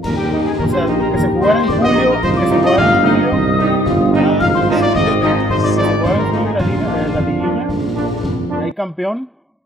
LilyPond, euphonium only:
\new Staff \with { instrumentName = "Euphonium" } { \time 2/4 \key ees \major \tempo 4 = 110 g'2~ | g'2 | f'2 | ees'8 g'8 f'8 ees'8 |
f'4 c'4 | ees'4. r8 | d'2~ | d'4. r8 | }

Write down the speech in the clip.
O sea, que se jugara en julio, que se jugara en Ah, julio. Ah, en Liga MX. que se jugara en julio la liga, eh, la liguilla, y hay campeón,